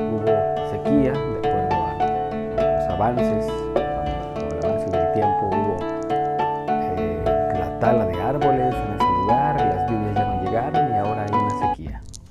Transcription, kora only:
0.00 0.26 D3 medium
0.00 0.85 A3 medium
0.00 0.56 D4 medium
0.00 0.38 E4 medium
0.27 1.43 D3 medium
0.56 1.73 D4 medium
0.85 2.01 A3 medium
1.14 3.47 E4 medium
1.43 2.60 D3 medium
1.73 2.89 D4 medium
2.02 2.31 A3 medium
2.31 3.18 A3 medium
2.60 3.76 D3 medium
2.90 4.06 D4 medium
3.19 4.35 A3 medium
3.48 5.80 E4 medium
3.77 4.93 D3 medium
4.06 5.22 D4 medium
4.36 4.64 A3 medium
4.65 5.52 A3 medium
4.93 6.10 D3 medium
5.23 6.38 D4 medium
5.52 6.67 A3 medium
5.81 8.12 E4 medium
6.10 7.26 D3 medium
6.39 7.54 D4 medium
6.68 6.97 A3 medium
6.97 7.84 A3 medium
7.26 8.42 D3 medium
7.55 8.77 D4 medium
7.84 9.84 A3 medium
8.13 9.70 E4 medium
8.42 9.58 D3 medium
8.71 9.87 C#4 medium
9.01 9.30 B3 medium
9.30 10.16 B3 medium
9.59 10.75 D3 medium
9.88 11.04 C#4 medium
10.17 11.34 B3 medium
10.46 11.74 F#4 medium
10.76 11.74 D3 medium
11.05 11.74 C#4 medium
11.34 11.63 B3 medium
11.63 11.74 B3 medium

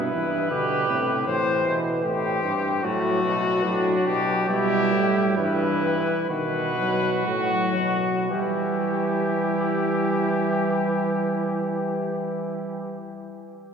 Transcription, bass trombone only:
0.00 0.12 G2 medium
0.13 0.50 G2 medium
0.51 0.88 B2 medium
0.88 1.26 A2 medium
1.27 1.65 A2 medium
1.65 2.03 B2 medium
2.04 2.43 A2 medium
2.44 2.83 G2 medium
2.83 3.23 A2 medium
3.24 3.66 B2 medium
3.65 3.94 A2 medium
4.07 4.48 B2 medium
4.49 4.95 B2 medium
4.93 5.37 A2 medium
5.38 5.96 G2 medium
6.30 7.23 B2 medium
7.27 7.77 A2 medium
7.79 8.30 B2 medium
8.31 13.01 E3 medium

